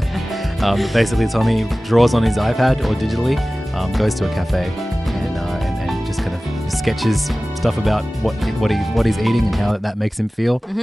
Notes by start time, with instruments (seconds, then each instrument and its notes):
Already playing: grand piano D5
0.01 fingered electric bass E1, french horn section D3 G3 B3 E4, tine electric piano E3, string section G4 G5, muted clean electric guitar stroke, kick, crash, shaker
0.15 clean electric guitar G3 D4 E4 B4, tine electric piano D4 F#4, closed hi-hat, shaker
0.29 clean electric guitar G3 D4 E4 B4, tine electric piano G3 D4 F#4, grand piano E5, closed hi-hat, shaker
0.43 fingered electric bass E2, muted clean electric guitar stroke, kick, closed hi-hat, shaker
0.57 fingered electric bass B1, clean electric guitar G3 D4 E4 B4, kick, snare, clap, shaker
0.71 tine electric piano G3 D4 F#4, muted clean electric guitar stroke, closed hi-hat, shaker
0.86 fingered electric bass G1, muted clean electric guitar stroke, closed hi-hat
0.99 tine electric piano E3, clean electric guitar G3 D4 E4 B4, closed hi-hat, shaker
1.13 fingered electric bass A1, french horn section C3 A3 E4, tine electric piano C4 G4, string section E4 E5, grand piano G5, muted clean electric guitar stroke, kick, closed hi-hat, shaker
1.27 tine electric piano A2 E3, muted clean electric guitar stroke, closed hi-hat, shaker
1.41 fingered electric bass A1, tine electric piano C4 G4, grand piano A5, closed hi-hat, shaker
1.56 muted clean electric guitar stroke, closed hi-hat, shaker
1.69 tine electric piano A2 E3, muted clean electric guitar stroke, kick, snare, clap, shaker
1.84 muted clean electric guitar stroke, closed hi-hat, shaker
1.98 fingered electric bass D2, french horn section F#3 D4, clean electric guitar A3 D4 F#4 C5, tine electric piano C4 E4 F#4, string section A4 A5, open hi-hat
2.11 clean electric guitar A3 D4 F#4 C5, tine electric piano E4 F#4, closed hi-hat, shaker
2.25 fingered electric bass D2, tine electric piano D3 A3, grand piano F#5, muted clean electric guitar stroke, kick, closed hi-hat, shaker
2.40 clean electric guitar A3 D4 F#4 C5, tine electric piano E4 F#4, closed hi-hat, shaker
2.53 clean electric guitar A3 D4 F#4, tine electric piano C4 E4 F#4, grand piano E5, closed hi-hat, shaker
2.57 clean electric guitar C5
2.67 fingered electric bass D3, muted clean electric guitar stroke, kick, closed hi-hat, shaker
2.81 fingered electric bass D2, clean electric guitar A3 D4 F#4 C5, kick, snare, clap, shaker
2.95 tine electric piano C4 E4 F#4, muted clean electric guitar stroke, closed hi-hat, shaker
3.10 fingered electric bass E2, muted clean electric guitar stroke, closed hi-hat
3.23 tine electric piano D3 A3, clean electric guitar A3 D4 F#4 C5, closed hi-hat, shaker
3.37 fingered electric bass D2, grand piano F#5, muted clean electric guitar stroke, kick, closed hi-hat, shaker
3.51 tine electric piano C4 E4 F#4, muted clean electric guitar stroke, closed hi-hat, shaker
3.64 fingered electric bass C2, closed hi-hat, shaker
3.79 tine electric piano D3 A3, muted clean electric guitar stroke, closed hi-hat, shaker
3.92 fingered electric bass B1, tine electric piano D3 A3, kick, snare, clap, shaker
4.07 tine electric piano C4 E4 F#4, muted clean electric guitar stroke, closed hi-hat, shaker
4.20 fingered electric bass D#2, clean electric guitar A3 D4 F#4 C5, tine electric piano E4 F#4, grand piano D5, open hi-hat
4.34 muted clean electric guitar stroke, closed hi-hat, shaker
4.49 fingered electric bass E1, french horn section D3 G3 B3 E4, tine electric piano E3, string section G4 G5, muted clean electric guitar stroke, kick, closed hi-hat, shaker
4.63 clean electric guitar G3 D4 E4 B4, tine electric piano D4 F#4, closed hi-hat, shaker
4.76 clean electric guitar G3 D4 E4 B4, tine electric piano G3 D4 F#4, grand piano E5, closed hi-hat, shaker
4.90 fingered electric bass E2, muted clean electric guitar stroke, kick, closed hi-hat, shaker
5.04 fingered electric bass B1, clean electric guitar G3 D4 E4 B4, kick, snare, shaker
5.08 clap
5.18 tine electric piano G3 D4 F#4, muted clean electric guitar stroke, closed hi-hat, shaker
5.32 fingered electric bass G1, muted clean electric guitar stroke, closed hi-hat
5.46 tine electric piano E3, clean electric guitar G3 D4 E4 B4, closed hi-hat, shaker
5.61 fingered electric bass A1, french horn section C3 A3, tine electric piano C4 G4, string section E4 E5, grand piano G5, kick, closed hi-hat, shaker
5.75 tine electric piano A2 E3, muted clean electric guitar stroke, closed hi-hat, shaker
5.87 fingered electric bass A1, clean electric guitar C4 E4 G4 C5, tine electric piano C4, grand piano A5, closed hi-hat, shaker
5.91 tine electric piano G4
6.01 clean electric guitar C4 E4 G4 C5, closed hi-hat
6.05 shaker
6.18 tine electric piano A2 E3, kick, snare, clap, shaker
6.29 muted clean electric guitar stroke, closed hi-hat
6.33 shaker
6.43 fingered electric bass D2, clean electric guitar A3 D4 F#4 C5, french horn section A3, tine electric piano C4 E4 F#4, string section F#4 F#5, open hi-hat
6.47 french horn section F#3 D4
6.58 tine electric piano E4 F#4, muted clean electric guitar stroke, closed hi-hat, shaker
6.72 fingered electric bass D2, tine electric piano D3 A3, grand piano F#5, muted clean electric guitar stroke, kick, closed hi-hat, shaker
6.86 clean electric guitar A3 D4 F#4 C5, tine electric piano E4 F#4, closed hi-hat, shaker
7.00 clean electric guitar A3 D4 F#4 C5, tine electric piano C4 E4 F#4, grand piano B5, closed hi-hat, shaker
7.15 fingered electric bass D3, muted clean electric guitar stroke, kick, closed hi-hat, shaker
7.27 fingered electric bass D2, clean electric guitar A3 D4 F#4 C5, kick, snare, clap, shaker
7.42 tine electric piano C4 E4 F#4, muted clean electric guitar stroke, closed hi-hat, shaker
7.55 fingered electric bass E2, muted clean electric guitar stroke, closed hi-hat
7.69 tine electric piano D3 A3, clean electric guitar A3 D4 F#4 C5, closed hi-hat, shaker
7.84 fingered electric bass D2, grand piano A5, muted clean electric guitar stroke, kick, closed hi-hat, shaker
7.97 tine electric piano C4 E4 F#4, muted clean electric guitar stroke, closed hi-hat, shaker
8.13 fingered electric bass C2, closed hi-hat, shaker
8.26 tine electric piano D3 A3, muted clean electric guitar stroke, closed hi-hat, shaker
8.38 fingered electric bass B1, tine electric piano D3 A3, clean electric guitar A3 D4 F#4 C5, string section A5, kick, shaker
8.42 string section A4, snare, clap
8.54 tine electric piano C4 E4 F#4, muted clean electric guitar stroke, closed hi-hat, shaker
8.67 fingered electric bass D#2, tine electric piano E4 F#4, grand piano G5, muted clean electric guitar stroke, open hi-hat
8.81 clean electric guitar A3 D4 F#4 C5, closed hi-hat, shaker
8.96 fingered electric bass E1, french horn section D3 G3 B3 E4, tine electric piano E3, string section G4 G5, muted clean electric guitar stroke, kick, closed hi-hat, shaker
9.10 clean electric guitar G3 D4 E4 B4, tine electric piano D4 F#4, closed hi-hat, shaker
9.24 clean electric guitar G3 D4 E4 B4, tine electric piano G3 D4 F#4, grand piano B5, closed hi-hat, shaker
9.38 fingered electric bass E2, muted clean electric guitar stroke, kick, closed hi-hat, shaker
9.53 fingered electric bass B1, clean electric guitar G3 D4 E4 B4, kick, snare, clap, shaker
9.67 tine electric piano G3 D4 F#4, muted clean electric guitar stroke, closed hi-hat